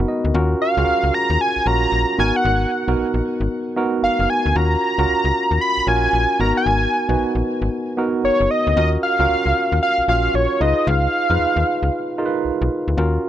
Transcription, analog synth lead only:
0, 0, Header, 1, 2, 480
1, 0, Start_track
1, 0, Key_signature, -6, "minor"
1, 0, Tempo, 526316
1, 315, Time_signature, 4, 2, 24, 8
1, 12119, End_track
2, 0, Start_track
2, 0, Title_t, "Analog synth lead"
2, 0, Program_c, 0, 81
2, 562, Note_on_c, 0, 77, 102
2, 1042, Note_on_c, 0, 82, 101
2, 1056, Note_off_c, 0, 77, 0
2, 1286, Note_on_c, 0, 80, 106
2, 1300, Note_off_c, 0, 82, 0
2, 1524, Note_on_c, 0, 82, 106
2, 1537, Note_off_c, 0, 80, 0
2, 1997, Note_off_c, 0, 82, 0
2, 2003, Note_on_c, 0, 80, 92
2, 2154, Note_on_c, 0, 78, 86
2, 2168, Note_off_c, 0, 80, 0
2, 2630, Note_off_c, 0, 78, 0
2, 3681, Note_on_c, 0, 77, 94
2, 3918, Note_on_c, 0, 80, 90
2, 3932, Note_off_c, 0, 77, 0
2, 4161, Note_on_c, 0, 82, 105
2, 4175, Note_off_c, 0, 80, 0
2, 5114, Note_off_c, 0, 82, 0
2, 5119, Note_on_c, 0, 83, 111
2, 5361, Note_on_c, 0, 80, 109
2, 5375, Note_off_c, 0, 83, 0
2, 5841, Note_on_c, 0, 82, 100
2, 5854, Note_off_c, 0, 80, 0
2, 5989, Note_off_c, 0, 82, 0
2, 5994, Note_on_c, 0, 80, 95
2, 6674, Note_off_c, 0, 80, 0
2, 7521, Note_on_c, 0, 73, 91
2, 7758, Note_on_c, 0, 75, 103
2, 7772, Note_off_c, 0, 73, 0
2, 7992, Note_off_c, 0, 75, 0
2, 7998, Note_on_c, 0, 75, 109
2, 8105, Note_off_c, 0, 75, 0
2, 8236, Note_on_c, 0, 77, 127
2, 8919, Note_off_c, 0, 77, 0
2, 8961, Note_on_c, 0, 77, 109
2, 9182, Note_off_c, 0, 77, 0
2, 9201, Note_on_c, 0, 77, 98
2, 9440, Note_on_c, 0, 73, 95
2, 9453, Note_off_c, 0, 77, 0
2, 9678, Note_on_c, 0, 75, 96
2, 9692, Note_off_c, 0, 73, 0
2, 9918, Note_on_c, 0, 77, 105
2, 9932, Note_off_c, 0, 75, 0
2, 11356, Note_off_c, 0, 77, 0
2, 12119, End_track
0, 0, End_of_file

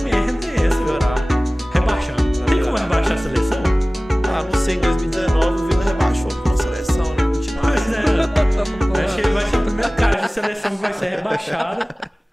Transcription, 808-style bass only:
0, 0, Header, 1, 2, 480
1, 0, Start_track
1, 0, Tempo, 588235
1, 1061, Time_signature, 4, 2, 24, 8
1, 8274, End_track
2, 0, Start_track
2, 0, Title_t, "808-style bass"
2, 0, Program_c, 0, 38
2, 101, Note_on_c, 0, 28, 110
2, 437, Note_off_c, 0, 28, 0
2, 467, Note_on_c, 0, 30, 87
2, 790, Note_off_c, 0, 30, 0
2, 820, Note_on_c, 0, 28, 100
2, 1040, Note_off_c, 0, 28, 0
2, 1059, Note_on_c, 0, 35, 112
2, 1396, Note_off_c, 0, 35, 0
2, 1426, Note_on_c, 0, 35, 89
2, 1750, Note_off_c, 0, 35, 0
2, 1782, Note_on_c, 0, 35, 89
2, 2001, Note_off_c, 0, 35, 0
2, 2020, Note_on_c, 0, 33, 114
2, 2356, Note_off_c, 0, 33, 0
2, 2389, Note_on_c, 0, 32, 86
2, 2711, Note_off_c, 0, 32, 0
2, 2741, Note_on_c, 0, 33, 98
2, 2960, Note_off_c, 0, 33, 0
2, 2981, Note_on_c, 0, 30, 109
2, 3317, Note_off_c, 0, 30, 0
2, 3349, Note_on_c, 0, 33, 84
2, 3671, Note_off_c, 0, 33, 0
2, 3701, Note_on_c, 0, 30, 88
2, 3921, Note_off_c, 0, 30, 0
2, 3940, Note_on_c, 0, 28, 111
2, 4276, Note_off_c, 0, 28, 0
2, 4309, Note_on_c, 0, 30, 85
2, 4631, Note_off_c, 0, 30, 0
2, 4661, Note_on_c, 0, 28, 101
2, 4880, Note_off_c, 0, 28, 0
2, 4900, Note_on_c, 0, 35, 121
2, 5236, Note_off_c, 0, 35, 0
2, 5268, Note_on_c, 0, 35, 92
2, 5590, Note_off_c, 0, 35, 0
2, 5623, Note_on_c, 0, 35, 85
2, 5841, Note_off_c, 0, 35, 0
2, 5861, Note_on_c, 0, 33, 109
2, 6196, Note_off_c, 0, 33, 0
2, 6228, Note_on_c, 0, 32, 91
2, 6551, Note_off_c, 0, 32, 0
2, 6582, Note_on_c, 0, 33, 93
2, 6801, Note_off_c, 0, 33, 0
2, 6822, Note_on_c, 0, 30, 110
2, 7157, Note_off_c, 0, 30, 0
2, 7189, Note_on_c, 0, 33, 84
2, 7511, Note_off_c, 0, 33, 0
2, 7542, Note_on_c, 0, 30, 92
2, 7761, Note_off_c, 0, 30, 0
2, 7782, Note_on_c, 0, 28, 111
2, 8117, Note_off_c, 0, 28, 0
2, 8148, Note_on_c, 0, 30, 86
2, 8274, Note_off_c, 0, 30, 0
2, 8274, End_track
0, 0, End_of_file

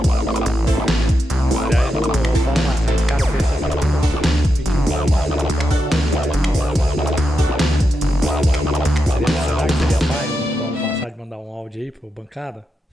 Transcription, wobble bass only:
0, 0, Header, 1, 2, 480
1, 0, Start_track
1, 0, Tempo, 419580
1, 47, Time_signature, 4, 2, 24, 8
1, 12635, End_track
2, 0, Start_track
2, 0, Title_t, "Wobble bass"
2, 0, Program_c, 0, 39
2, 47, Note_on_c, 0, 33, 96
2, 268, Note_off_c, 0, 33, 0
2, 286, Note_on_c, 0, 33, 95
2, 507, Note_off_c, 0, 33, 0
2, 890, Note_on_c, 0, 31, 94
2, 988, Note_off_c, 0, 31, 0
2, 1726, Note_on_c, 0, 33, 104
2, 2188, Note_off_c, 0, 33, 0
2, 2206, Note_on_c, 0, 33, 97
2, 2428, Note_off_c, 0, 33, 0
2, 3887, Note_on_c, 0, 38, 98
2, 4108, Note_off_c, 0, 38, 0
2, 4127, Note_on_c, 0, 38, 99
2, 4348, Note_off_c, 0, 38, 0
2, 4730, Note_on_c, 0, 36, 96
2, 4828, Note_off_c, 0, 36, 0
2, 5566, Note_on_c, 0, 38, 102
2, 6028, Note_off_c, 0, 38, 0
2, 6046, Note_on_c, 0, 38, 98
2, 6268, Note_off_c, 0, 38, 0
2, 7007, Note_on_c, 0, 38, 98
2, 7228, Note_off_c, 0, 38, 0
2, 7486, Note_on_c, 0, 36, 101
2, 7708, Note_off_c, 0, 36, 0
2, 7726, Note_on_c, 0, 38, 98
2, 7948, Note_off_c, 0, 38, 0
2, 7967, Note_on_c, 0, 38, 99
2, 8188, Note_off_c, 0, 38, 0
2, 8571, Note_on_c, 0, 36, 97
2, 8668, Note_off_c, 0, 36, 0
2, 9407, Note_on_c, 0, 38, 101
2, 9868, Note_off_c, 0, 38, 0
2, 9886, Note_on_c, 0, 38, 99
2, 10108, Note_off_c, 0, 38, 0
2, 10366, Note_on_c, 0, 36, 95
2, 10588, Note_off_c, 0, 36, 0
2, 10606, Note_on_c, 0, 38, 98
2, 11068, Note_off_c, 0, 38, 0
2, 11326, Note_on_c, 0, 38, 102
2, 11430, Note_off_c, 0, 38, 0
2, 12635, End_track
0, 0, End_of_file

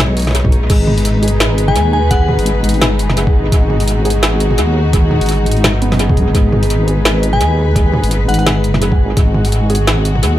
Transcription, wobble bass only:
0, 0, Header, 1, 2, 480
1, 0, Start_track
1, 0, Key_signature, 5, "minor"
1, 0, Tempo, 352941
1, 949, Time_signature, 4, 2, 24, 8
1, 14128, End_track
2, 0, Start_track
2, 0, Title_t, "Wobble bass"
2, 0, Program_c, 0, 39
2, 0, Note_on_c, 0, 35, 79
2, 937, Note_off_c, 0, 35, 0
2, 952, Note_on_c, 0, 32, 96
2, 2388, Note_on_c, 0, 39, 108
2, 2409, Note_off_c, 0, 32, 0
2, 3230, Note_off_c, 0, 39, 0
2, 3246, Note_on_c, 0, 32, 105
2, 3575, Note_off_c, 0, 32, 0
2, 3590, Note_on_c, 0, 32, 104
2, 4069, Note_on_c, 0, 30, 83
2, 4090, Note_off_c, 0, 32, 0
2, 4536, Note_off_c, 0, 30, 0
2, 4551, Note_on_c, 0, 32, 84
2, 4774, Note_off_c, 0, 32, 0
2, 4789, Note_on_c, 0, 32, 100
2, 6231, Note_on_c, 0, 39, 106
2, 6251, Note_off_c, 0, 32, 0
2, 7071, Note_off_c, 0, 39, 0
2, 7091, Note_on_c, 0, 32, 103
2, 7418, Note_off_c, 0, 32, 0
2, 7433, Note_on_c, 0, 32, 101
2, 7912, Note_on_c, 0, 30, 84
2, 7932, Note_off_c, 0, 32, 0
2, 8391, Note_on_c, 0, 44, 83
2, 8411, Note_off_c, 0, 30, 0
2, 8518, Note_off_c, 0, 44, 0
2, 8531, Note_on_c, 0, 32, 93
2, 8623, Note_off_c, 0, 32, 0
2, 8630, Note_on_c, 0, 32, 98
2, 10070, Note_on_c, 0, 39, 106
2, 10090, Note_off_c, 0, 32, 0
2, 10910, Note_off_c, 0, 39, 0
2, 10928, Note_on_c, 0, 32, 100
2, 11256, Note_off_c, 0, 32, 0
2, 11271, Note_on_c, 0, 32, 103
2, 11751, Note_on_c, 0, 30, 85
2, 11772, Note_off_c, 0, 32, 0
2, 12217, Note_off_c, 0, 30, 0
2, 12230, Note_on_c, 0, 32, 84
2, 12453, Note_off_c, 0, 32, 0
2, 12471, Note_on_c, 0, 32, 102
2, 13910, Note_on_c, 0, 39, 105
2, 13931, Note_off_c, 0, 32, 0
2, 14128, Note_off_c, 0, 39, 0
2, 14128, End_track
0, 0, End_of_file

